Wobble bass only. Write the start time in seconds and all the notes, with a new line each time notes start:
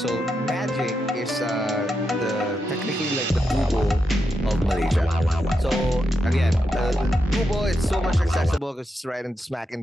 3.30 E1
3.50 F#1
4.62 F#1
4.91 E2
5.02 E2
5.42 E1
6.52 E1
6.72 F#1
7.84 F#1
8.13 E2
8.24 E2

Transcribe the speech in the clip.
So magic is uh the technically like the QBO of Malaysia. Yes. So again, uh, the QBO, it's so much accessible because it's right in smack in